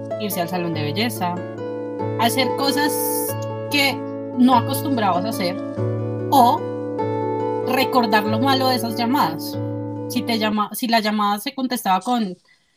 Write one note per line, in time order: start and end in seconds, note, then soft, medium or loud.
0.00 0.71 A2 medium
0.00 0.74 C#5 medium
0.11 0.30 E5 medium
0.31 0.51 A4 soft
0.31 2.01 D5 medium
0.52 1.98 A4 soft
0.73 2.00 A2 medium
1.16 3.07 F4 soft
1.37 2.64 D4 soft
1.37 1.57 C#5 medium
1.58 2.42 B4 medium
1.99 3.27 A2 medium
1.99 2.48 A4 medium
2.43 2.57 B4 medium
2.50 2.85 A4 medium
2.59 3.28 B4 medium
2.65 3.23 D4 medium
2.86 3.28 A4 medium
3.08 3.23 F4 soft
3.28 4.53 A2 medium
3.28 4.51 C#5 loud
3.50 3.70 A4 soft
3.71 3.91 A4 soft
3.91 5.14 C#4 medium
3.91 4.33 A4 soft
4.33 4.75 A4 soft
4.52 5.76 A2 medium
4.52 5.56 C#5 medium
4.75 5.14 A4 soft
5.14 5.72 C#4 medium
5.14 5.33 E5 medium
5.33 6.98 D5 medium
5.57 5.77 E4 soft
5.76 7.01 A2 medium
5.76 6.39 D4 medium
5.76 6.19 F#4 soft
5.76 5.98 B4 soft
5.99 6.36 B4 soft
6.19 7.20 F#4 soft
6.36 7.63 D4 medium
6.36 6.57 C#5 medium
6.57 7.38 B4 medium
6.98 8.26 A2 medium
6.98 7.81 A4 medium
7.22 8.21 F#4 soft
7.40 8.24 B4 medium
7.63 8.27 D4 medium
7.82 9.10 A4 medium
8.24 9.52 A2 medium
8.24 9.52 C#5 medium
8.48 10.53 F#4 soft
8.89 10.14 D4 medium
9.53 10.53 A2 medium
9.53 9.95 B4 soft
9.96 10.53 B4 soft
10.15 10.53 D4 medium